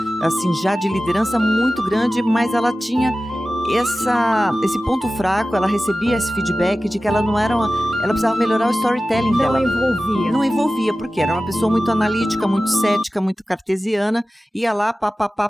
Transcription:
Already playing: upright piano A2
0.05 tin whistle E6
0.21 upright piano A3 C4 E4, tin whistle D6
0.38 upright piano A3 C4 E4, tin whistle C6
0.73 tin whistle A5
0.89 upright piano D2, tin whistle C6
1.08 tin whistle D6
1.23 upright piano C4 D4 F4, tin whistle E6
1.40 upright piano C4 D4 F4, tin whistle F6
1.77 tin whistle D6
1.91 upright piano A2, tin whistle C6 D6
2.11 tin whistle B5
2.27 upright piano A3 C4 E4, tin whistle A5
2.44 upright piano A3 C4 E4, tin whistle C6
2.95 upright piano D2, tin whistle A5
3.14 tin whistle B5
3.29 upright piano C4 D4 F4, tin whistle C6
3.46 upright piano C4 D4 F4, tin whistle D6
3.81 tin whistle F6
3.97 upright piano A2, tin whistle E6
4.15 tin whistle C6
4.33 upright piano A3 C4 E4, tin whistle E6
4.49 upright piano A3 C4 E4, tin whistle D6
4.83 tin whistle C6
5.01 upright piano D2, tin whistle A5
5.36 upright piano C4 D4 F4, tin whistle C6
5.53 upright piano C4 D4 F4, tin whistle D6
5.88 tin whistle F6
6.06 upright piano D2, tin whistle F6
6.40 upright piano A3 D4 F4
6.57 upright piano A3 D4 F4
7.07 upright piano D1 D2, tin whistle A5
7.26 tin whistle B5
7.42 upright piano C4 D4 F4, tin whistle C6
7.59 upright piano C4 D4 F4, tin whistle D6
7.93 tin whistle F6
8.09 upright piano A1 A2, tin whistle E6
8.29 tin whistle E6
8.45 upright piano A3 C4 E4, tin whistle D6
8.61 upright piano A3 C4 E4, tin whistle C6
8.97 tin whistle A5
9.13 upright piano D1 D2, tin whistle C6
9.32 tin whistle D6
9.47 upright piano C4 D4 F4, tin whistle E6
9.63 upright piano C4 D4 F4, tin whistle F6
9.98 tin whistle D6
10.15 upright piano A1 A2, tin whistle C6
10.33 tin whistle B5
10.46 upright piano A3, tin whistle A5 B5
10.50 upright piano C4 E4
10.66 upright piano A3 C4, tin whistle C6
11.17 upright piano F1 F2, tin whistle A5
11.35 tin whistle B5
11.53 upright piano F3 A3 E4, tin whistle C6
11.69 upright piano F3 A3 E4, tin whistle D6
12.01 tin whistle G6
12.05 tin whistle F6
12.20 upright piano A1 A2, tin whistle E6
12.40 tin whistle C6
12.56 upright piano A3 C4 E4, tin whistle E6
12.72 upright piano A3 C4 E4, tin whistle D6

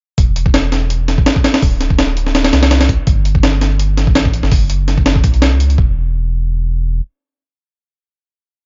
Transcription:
0.18 sub bass E1, kick, closed hi-hat
0.36 closed hi-hat
0.46 kick
0.54 snare, closed hi-hat
0.72 snare, closed hi-hat
0.90 closed hi-hat
1.08 snare, closed hi-hat
1.18 kick
1.26 snare, closed hi-hat
1.36 kick
1.44 snare, closed hi-hat
1.54 snare, closed hi-hat
1.62 sub bass D1, kick, open hi-hat
1.81 snare, closed hi-hat
1.90 kick
1.99 snare, closed hi-hat
2.17 closed hi-hat
2.27 snare
2.35 snare, closed hi-hat
2.44 snare, closed hi-hat
2.53 sub bass C2, snare, closed hi-hat
2.63 snare, closed hi-hat
2.71 snare, closed hi-hat
2.81 snare, closed hi-hat
2.89 kick, closed hi-hat
3.07 sub bass G1, kick, closed hi-hat
3.25 closed hi-hat
3.35 kick
3.43 snare, closed hi-hat
3.61 snare, closed hi-hat
3.79 closed hi-hat
3.97 snare, closed hi-hat
4.07 kick
4.15 sub bass A1, snare, closed hi-hat
4.25 kick
4.34 closed hi-hat
4.43 sub bass G1, snare
4.51 sub bass F#1, kick, open hi-hat
4.70 closed hi-hat
4.88 snare, closed hi-hat
4.98 kick
5.06 snare, closed hi-hat
5.16 kick
5.24 sub bass B1, kick, closed hi-hat
5.34 closed hi-hat
5.42 snare, closed hi-hat
5.52 sub bass C#2
5.60 closed hi-hat
5.70 closed hi-hat
5.78 sub bass E1, kick

